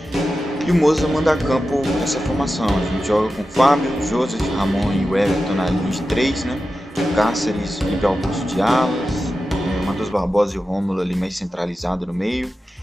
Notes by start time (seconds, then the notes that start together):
0.12 snare, crash
0.98 kick, crash
1.40 kick
1.83 snare, crash
2.26 kick
2.68 kick, crash
3.54 snare, crash
4.40 kick, crash
4.82 kick
5.25 snare, crash
5.68 kick
6.10 kick, crash
6.95 snare, crash
7.81 kick, crash
8.24 kick
8.67 snare, crash
9.09 kick
9.51 kick, crash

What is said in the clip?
E o Moza manda a campo essa formação. A gente joga com Fábio, Joseph, Ramon e o Everton na linha de 3, né? Cáceres, Felipe Augusto de Alas, é, Matheus Barbosa e Rômulo ali mais centralizado no meio,